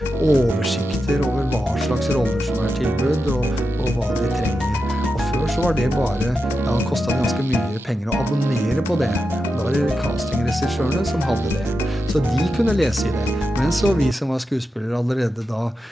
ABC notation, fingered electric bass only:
X:1
M:4/4
L:1/8
Q:1/4=204
K:Gb
V:1 name="Fingered electric bass" clef=bass
G,,,3 G,,3 C,,2- | C,,3 ^D,,3 ^A,,,2- | ^A,,,3 E,,3 _A,,,2- | A,,,3 C,,3 D,,2- |
D,,3 A,,,3 G,,,2- | G,,,3 D,,3 F,,2 | F,, F,, z F,, z3 B,,, | [K:Db] z3 F,,3 F,,2- |
F,,3 B,,,2 =D,, E,,2- | E,,3 E,,3 A,,,2- | A,,,3 E,,2 E,, D,,2- | D,,3 A,,,3 C,,2 |]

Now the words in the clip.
oversikter over hva slags roller som er tilbud, og, og hva de trenger. Og før så var det bare Da kosta det ganske mye penger å abonnere på det. Og da var det castingregissørene som hadde det. Så de kunne lese i det. Men så vi som var skuespillere allerede da,